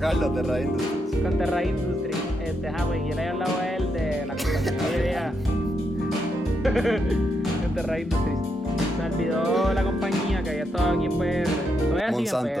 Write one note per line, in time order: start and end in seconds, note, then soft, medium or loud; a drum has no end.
0.00 0.10 G1 medium
0.00 0.14 G3 medium
0.00 0.12 A#3 medium
0.00 0.14 C4 medium
0.00 0.13 F4 medium
0.00 0.12 G4 medium
0.00 0.13 A#4 medium
0.11 0.68 F1 loud
0.11 0.52 A#3 medium
0.11 0.52 D#4 medium
0.11 0.53 F4 medium
0.11 0.52 G4 medium
0.11 0.53 G#4 loud
0.11 kick loud
0.11 closed hi-hat medium
0.44 closed hi-hat medium
0.64 1.14 G3 medium
0.64 1.14 A#3 medium
0.64 1.15 D#4 medium
0.64 1.15 F4 medium
0.64 1.16 G4 medium
0.64 closed hi-hat soft
0.78 snare medium
0.78 clap medium
0.78 closed hi-hat medium
1.12 1.41 F1 medium
1.12 1.44 D4 medium
1.12 1.44 A#4 medium
1.12 kick medium
1.12 closed hi-hat medium
1.30 1.69 G3 medium
1.30 1.69 A#3 medium
1.30 1.70 D#4 medium
1.30 1.70 F4 medium
1.30 1.71 A#4 medium
1.30 kick medium
1.45 1.54 C2 soft
1.45 1.64 F4 medium
1.45 1.64 D5 medium
1.45 closed hi-hat medium
1.65 1.93 C2 medium
1.65 2.61 D#4 medium
1.65 2.61 C5 medium
1.65 kick medium
1.77 2.58 G3 medium
1.77 2.59 A#3 medium
1.77 2.59 D#4 medium
1.77 2.60 F4 medium
1.77 1.87 F#4 medium
1.77 closed hi-hat medium
1.87 2.63 G4 medium
1.98 closed hi-hat soft
2.12 snare medium
2.12 clap medium
2.12 closed hi-hat medium
2.30 kick medium
2.45 2.74 F1 medium
2.45 closed hi-hat medium
2.78 3.23 G1 loud
2.78 3.18 G3 loud
2.78 3.19 A#3 medium
2.78 3.19 C4 medium
2.78 3.19 F4 medium
2.78 3.20 A4 loud
2.78 kick loud
2.78 closed hi-hat medium
3.11 closed hi-hat medium
3.30 3.37 A1 soft
3.30 3.69 G3 medium
3.30 3.69 A#3 medium
3.30 3.70 C4 medium
3.30 3.70 F4 medium
3.30 3.71 C5 medium
3.45 snare medium
3.45 clap medium
3.45 closed hi-hat medium
3.77 3.88 A1 soft
3.77 4.83 G3 medium
3.77 4.84 A#3 medium
3.77 4.84 C4 medium
3.77 4.84 F4 medium
3.77 4.85 C5 medium
3.77 kick medium
3.77 open hi-hat soft
3.98 4.10 A1 medium
3.98 kick medium
3.98 closed hi-hat soft
4.12 4.31 F4 medium
4.12 4.31 D5 medium
4.12 closed hi-hat medium
4.32 4.37 G1 soft
4.32 4.45 C5 medium
4.44 4.73 G1 medium
4.44 4.64 D4 medium
4.44 4.64 A#4 medium
4.44 kick medium
4.44 closed hi-hat medium
4.64 5.41 A#3 medium
4.64 5.41 G4 medium
4.64 snare soft
4.79 4.87 G1 soft
4.79 snare loud
4.79 clap medium
4.79 closed hi-hat medium
4.96 5.09 G1 medium
4.96 kick medium
5.12 closed hi-hat medium
5.32 5.43 G1 medium
5.32 closed hi-hat soft
5.45 6.01 F1 medium
5.45 5.85 F3 medium
5.45 5.85 G#3 medium
5.45 5.86 A#3 medium
5.45 5.86 D#4 medium
5.45 5.87 G4 loud
5.45 kick loud
5.45 closed hi-hat medium
5.78 closed hi-hat medium
5.98 6.48 F3 medium
5.98 6.04 G3 medium
5.98 6.49 A#3 medium
5.98 6.49 D#4 medium
5.98 6.49 G4 medium
5.98 closed hi-hat soft
6.05 6.51 G#3 medium
6.11 6.31 F4 medium
6.11 6.31 D5 medium
6.11 snare loud
6.11 clap medium
6.11 closed hi-hat medium
6.32 6.45 D#4 medium
6.32 6.45 C5 medium
6.45 6.74 F1 medium
6.45 6.64 D4 medium
6.45 6.64 A#4 medium
6.45 kick medium
6.45 closed hi-hat medium
6.65 7.03 F3 medium
6.65 7.03 G#3 medium
6.65 7.03 A#3 medium
6.65 6.97 C4 medium
6.65 7.04 D#4 medium
6.65 7.04 F4 medium
6.65 6.97 G#4 medium
6.65 kick medium
6.78 6.87 C2 soft
6.78 closed hi-hat medium
6.98 7.26 C2 medium
6.98 7.95 A#3 medium
6.98 7.94 G4 medium
6.98 kick medium
7.10 7.92 F3 medium
7.10 7.92 G#3 medium
7.10 7.93 A#3 medium
7.10 closed hi-hat medium
7.14 7.93 D#4 medium
7.14 7.94 G4 medium
7.31 closed hi-hat soft
7.45 7.73 G1 medium
7.45 snare loud
7.45 clap medium
7.45 closed hi-hat medium
7.63 kick medium
7.78 7.95 F1 medium
7.78 closed hi-hat medium
7.98 closed hi-hat soft
8.11 8.40 G1 loud
8.11 8.52 G3 loud
8.11 8.52 A#3 medium
8.11 8.52 C4 medium
8.11 8.53 F4 medium
8.11 8.53 A4 loud
8.11 kick loud
8.11 closed hi-hat medium
8.44 closed hi-hat medium
8.64 9.21 A1 medium
8.64 9.03 G3 medium
8.64 9.03 A#3 medium
8.64 9.04 C4 medium
8.64 9.04 F4 medium
8.64 9.04 G4 medium
8.64 snare soft
8.64 closed hi-hat soft
8.78 snare loud
8.78 clap medium
8.78 closed hi-hat medium
9.11 9.66 G3 medium
9.11 9.19 A3 medium
9.11 9.67 C4 medium
9.11 9.67 F4 medium
9.11 9.68 A4 loud
9.11 closed hi-hat medium
9.18 9.70 A#3 medium
9.31 9.45 C5 medium
9.31 closed hi-hat soft
9.45 9.64 D4 medium
9.45 9.64 A#4 medium
9.45 closed hi-hat medium
9.64 10.62 A#3 medium
9.64 10.61 G4 medium
9.64 kick medium
9.77 10.59 G3 medium
9.77 9.86 A3 medium
9.77 10.59 C4 medium
9.77 10.60 F4 medium
9.77 kick medium
9.77 closed hi-hat medium
9.81 10.60 C5 medium
9.85 10.62 A#3 medium
9.98 snare soft
9.98 closed hi-hat soft
10.12 snare loud
10.12 clap medium
10.12 closed hi-hat medium
10.30 kick medium
10.45 closed hi-hat medium
10.65 closed hi-hat soft
10.77 11.07 F1 loud
10.77 11.58 G#3 loud
10.77 11.59 D#4 loud
10.77 11.59 F4 loud
10.77 11.59 G4 medium
10.77 11.60 A#4 loud
10.77 kick loud
10.77 closed hi-hat medium
11.11 11.41 F1 medium
11.11 closed hi-hat medium
11.31 closed hi-hat soft
11.45 11.54 C2 soft
11.45 11.64 F4 medium
11.45 11.64 D5 medium
11.45 snare loud
11.45 clap medium
11.45 closed hi-hat medium
11.65 11.93 C2 medium
11.65 11.78 D#4 medium
11.65 11.78 C5 medium
11.78 12.00 G#3 medium
11.78 11.97 D4 medium
11.78 12.00 D#4 medium
11.78 12.00 F4 medium
11.78 11.97 A#4 medium
11.78 12.00 A#4 loud
11.78 12.00 G5 medium
11.78 closed hi-hat medium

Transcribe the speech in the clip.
Carlos, Terra Industries. con Terra Industries este ajá pues yo le había hablado a él de la compañía que yo había con Terra Industries. Se me olvidó la compañía que había estado aquí en PR todavía sigue en.